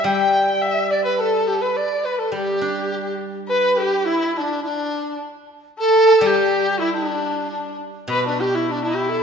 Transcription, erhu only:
\new Staff \with { instrumentName = "Erhu" } { \time 2/4 \tempo 4 = 104 g''4 e''8 d''16 b'16 | a'8. b'16 d''8 b'16 a'16 | g'4. r8 | b'8 g'8 e'8 d'8 |
d'4 r4 | a'8. g'4 e'16 | d'4 d'8 r8 | b'16 d'16 g'16 e'16 d'16 e'8. | }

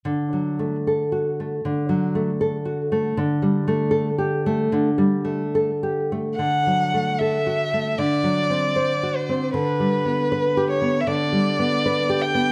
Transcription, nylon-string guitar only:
\new Staff \with { instrumentName = "Nylon-string guitar" } { \time 4/4 \key d \major \tempo 4 = 77 \tuplet 3/2 { d8 fis8 a8 a'8 fis'8 a8 d8 fis8 a8 a'8 fis'8 a8 } | \tuplet 3/2 { d8 g8 a8 a'8 g'8 a8 d8 g8 a8 a'8 g'8 a8 } | \tuplet 3/2 { d8 fis8 a8 a'8 fis'8 a8 d8 fis8 c'8 c''8 fis'8 c'8 } | \tuplet 3/2 { d8 g8 b8 b'8 g'8 b8 d8 g8 b8 b'8 g'8 b8 } | }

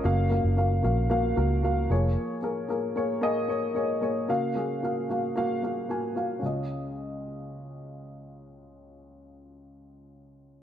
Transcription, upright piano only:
<<
  \new Staff \with { instrumentName = "Upright piano" } { \time 4/4 \key des \major \tempo 4 = 113 <bes ges' f''>8 <bes ges' f''>8 <bes ges' f''>8 <bes ges' f''>8 <bes ges' f''>8 <bes ges' bes'>8 <bes ges' f''>8 <bes aes' des''>8~ | <bes aes' des''>8 <bes aes' bes'>8 <bes aes' bes'>8 <bes aes' des''>8 <bes aes' ees''>8 <bes aes' des''>8 <bes aes' des''>8 <bes aes' des''>8 | <bes ges' f''>8 <bes ges' aes'>8 <bes ges' f''>8 <bes ges' f''>8 <bes ges' f''>8 <bes ges' f''>8 <bes ges' aes''>8 <bes ges' f''>8 | <des' f' ees''>1~ |
<des' f' ees''>1 | }
  \new Staff \with { instrumentName = "Upright piano" } { \clef bass \time 4/4 \key des \major des4. r2 f8~ | f4 r2. | des4. r2 r8 | des,1~ |
des,1 | }
>>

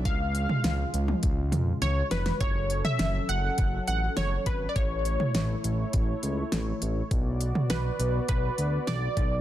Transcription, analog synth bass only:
\new Staff \with { instrumentName = "Analog synth bass" } { \clef bass \time 4/4 \key fis \minor \tempo 4 = 102 cis,4 cis,8 cis,8 cis,8 eis,8 cis,8 eis,,8 | fis,,4 fis,,8 fis,,8 fis,,8 a,,8 fis,,8 gis,,8 | a,,4 a,,8 a,,8 a,,8 cis,8 a,,8 a,,8 | b,,4 b,,8 b,,8 b,,8 d,8 b,,8 b,,8 | }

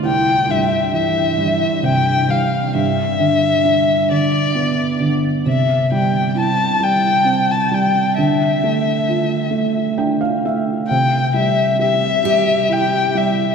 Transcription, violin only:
\new Staff \with { instrumentName = "Violin" } { \time 6/8 \key c \major \tempo 4. = 44 g''8 e''8 e''4 g''8 f''8 | e''4. d''4 r8 | e''8 g''8 a''8 g''8. a''16 g''8 | e''2 r4 |
g''8 e''8 e''4 g''8 e''8 | }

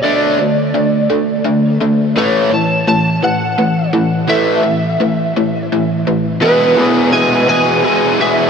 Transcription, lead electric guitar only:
\new Staff \with { instrumentName = "Lead electric guitar" } { \time 6/8 \key e \major \tempo 4. = 56 d''2~ d''8 r8 | cis''8 a''8 a''8 fis''4 r8 | e''2 r4 | b'4 gis''8 gis''4 e''8 | }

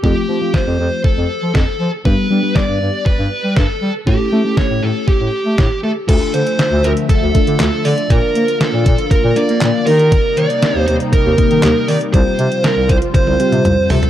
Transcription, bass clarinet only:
\new Staff \with { instrumentName = "Bass clarinet" } { \clef bass \time 4/4 \key a \minor \tempo 4 = 119 f,16 r16 f16 r8 f,16 f,16 r8 f,16 r16 f16 f,16 r16 f16 r16 | g,16 r16 g16 r8 g,16 g,16 r8 g,16 r16 g16 g,16 r16 g16 r16 | a,16 r16 a16 r8 a,16 a,16 r8 a,16 r16 a16 a,16 r16 a16 r16 | \key d \minor d,16 r16 d16 r8 d,16 d,16 r8 d,16 r16 d16 d,16 r16 d16 r16 |
bes,16 r16 bes16 r8 bes,16 bes,16 r8 bes,16 r16 bes16 bes,16 r16 ees8~ | ees16 r16 ees16 r8 ees,16 ees,16 r8 ees,16 r16 ees16 ees,16 r16 ees16 r16 | c,16 r16 c16 r8 c,16 c,16 r8 c,16 r16 c16 c,16 r16 c16 r16 | }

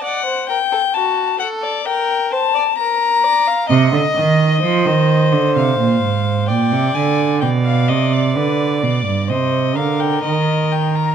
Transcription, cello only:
\new Staff \with { instrumentName = "Cello" } { \clef bass \time 4/4 \key c \minor \tempo 4 = 64 r1 | c16 d16 ees8 f16 ees8 d16 c16 bes,16 aes,8 bes,16 c16 d8 | b,8 c8 d8 b,16 g,16 c8 d8 ees4 | }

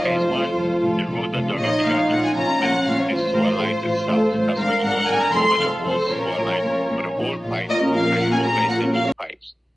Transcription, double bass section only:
\new Staff \with { instrumentName = "Double bass section" } { \clef bass \time 6/8 \key bes \minor \tempo 4. = 79 f,,8 f,,8 f,,8 f,,8 f,,8 f,,8 | bes,,8 bes,,8 bes,,8 bes,,8 bes,,8 bes,,8 | a,,8 a,,8 a,,8 a,,8 a,,8 a,,8 | aes,,8 aes,,8 aes,,8 f,,8 f,,8 f,,8 |
bes,,8 bes,,8 bes,,8 bes,,8 bes,,8 bes,,8 | bes,,2. | }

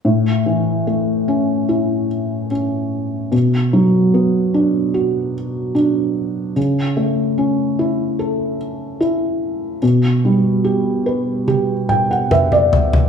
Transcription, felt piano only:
\new Staff \with { instrumentName = "Felt piano" } { \time 4/4 \key a \mixolydian \tempo 4 = 73 << { r1 | r1 | r1 | r2 r8 g''16 fis''16 e''16 d''8. | } \\ { a,8 e8 a8 cis'8 e'4 cis'4 | b,8 fis8 b8 d'8 fis'4 d'4 | cis8 a8 cis'8 e'8 a'4 e'4 | b,8 g8 g'8 b'8 g'4 b'4 | } >> }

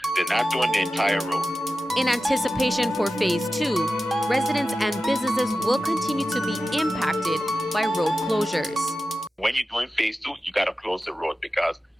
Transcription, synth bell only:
\new Staff \with { instrumentName = "Synth bell" } { \time 4/4 \key a \major \tempo 4 = 129 cis'''8 r16 a''8 a''8 r4 cis'''8 r8. | b''8 r16 a''4. r4. r16 | cis'''8 r16 gis''8 gis''8 r4 b''8 cis'''8. | r8 cis'''16 cis'''16 r8 fis'''16 fis'''16 r8 e'''8 r8 cis'''8 |
cis'''8 r16 a''8 a''8 r4 cis'''8 r8. | }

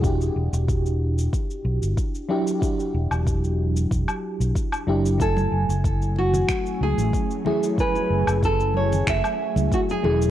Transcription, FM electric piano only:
\new Staff \with { instrumentName = "FM electric piano" } { \time 4/4 \key fis \minor \tempo 4 = 93 <d' e' fis' g'>2.~ <d' e' fis' g'>8 <fis d' e' g'>8 | <d' e' fis' g'>2.~ <d' e' fis' g'>8 <fis d' e' g'>8 | <fis a e' gis''>2.~ <fis a e' gis''>8 <fis a e' gis'>8 | <fis a e' gis''>2.~ <fis a e' gis''>8 <fis a e' gis'>8 | }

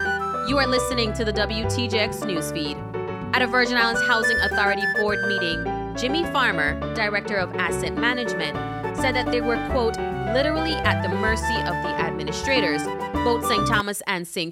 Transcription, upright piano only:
\new Staff \with { instrumentName = "Upright piano" } { \time 4/4 \key d \mixolydian \tempo 4 = 209 <g g' g''>4 <b b' d''>4 <b b' d''>8 <b b' d''>4 <e e' e''>8~ | <e e' e''>8 <g g' b'>8 <e e' e''>8 <g g' b'>4 <g g' b'>4 <d d' d''>8 | <d d' d''>4 <fis fis' a'>4 <fis fis' a'>8 <fis fis' a'>4 <g g' g''>8~ | <g g' g''>8 <b b' d''>8 <g g' g''>8 <b b' d''>4 <b b' d''>4 <g g' g''>8 |
<g g' g''>4 <bes bes' d''>4 <bes bes' d''>8 <bes bes' d''>4 <g g' g''>8~ | <g g' g''>8 <cis' cis'' e''>8 <g g' g''>8 <cis' cis'' e''>4 <cis' cis'' e''>4 <d d' d''>8 | <d d' d''>4 <fis fis' a'>4 <fis fis' a'>8 <fis fis' a'>4 <d d' d''>8 | r8 <fis fis' a'>8 <fis fis' a'>8 <d d' d''>4 <fis fis' a'>8 <d d' d''>4 |
<d d' d''>4 <d d' d''>8 <fis fis' g'>4 <fis fis' g'>4 <e e' e''>8~ | <e e' e''>8 <g g' b'>8 <g g' b'>8 <e e' e''>4 <g g' b'>8 <e e' e''>4 | <d d' d''>4 <d d' d''>8 <fis fis' a'>4 <fis fis' a'>4 <d d' d''>8~ | <d d' d''>8 <g g' b'>8 <g g' b'>8 <d d' d''>4 <g g' b'>8 <d d' d''>4 | }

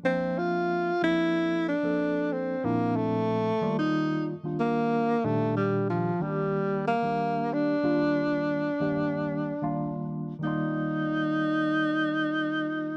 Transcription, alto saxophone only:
\new Staff \with { instrumentName = "Alto saxophone" } { \time 4/4 \key ees \lydian \tempo 4 = 92 c'8 f'4 fes'4 d'4 c'8 | bes8 a4~ a16 ees'8. r8 bes4 | a8 g8 f8 g4 bes4 d'8~ | d'2.~ d'8 r8 |
ees'1 | }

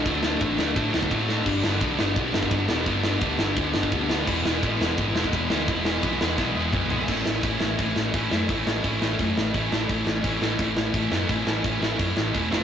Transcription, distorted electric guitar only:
\new Staff \with { instrumentName = "Distorted electric guitar" } { \time 4/4 \key a \major \tempo 4 = 171 <d fis a d'>8 <d fis a d'>8 <d fis a d'>8 <d fis a d'>8 <d fis a d'>8 <d fis a d'>8 <d fis a d'>8 <d fis a d'>8 | <g, d g b d'>8 <g, d g b d'>8 <g, d g b d'>8 <g, d g b d'>8 <g, d g b d'>8 <g, d g b d'>8 <g, d g b d'>8 <g, d g b d'>8 | <g, d g b d'>8 <g, d g b d'>8 <g, d g b d'>8 <g, d g b d'>8 <g, d g b d'>8 <g, d g b d'>8 <g, d g b d'>8 <g, d g b d'>8 | <e gis b e'>8 <e gis b e'>8 <e gis b e'>8 <e gis b e'>8 <e gis b e'>8 <e gis b e'>8 <e gis b e'>8 <e gis b e'>8 |
<e gis b e'>8 <e gis b e'>8 <e gis b e'>8 <e gis b e'>8 <e gis b e'>8 <e gis b e'>8 <e gis b e'>8 <e gis b e'>8 | <a, e a cis' e'>4 <a, e a cis' e'>8 <a, e a cis' e'>8 <a, e a cis' e'>4 <a, e a cis' e'>8 <a, e a cis' e'>8 | <a, e a cis' e'>4 <a, e a cis' e'>8 <a, e a cis' e'>8 <a, e a cis' e'>4 <a, e a cis' e'>8 <a, e a cis' e'>8 | <a, e a cis' e'>4 <a, e a cis' e'>8 <a, e a cis' e'>8 <a, e a cis' e'>4 <a, e a cis' e'>8 <a, e a cis' e'>8 |
<a, e a cis' e'>4 <a, e a cis' e'>8 <a, e a cis' e'>8 <a, e a cis' e'>4 <a, e a cis' e'>8 <f a c' f'>8 | }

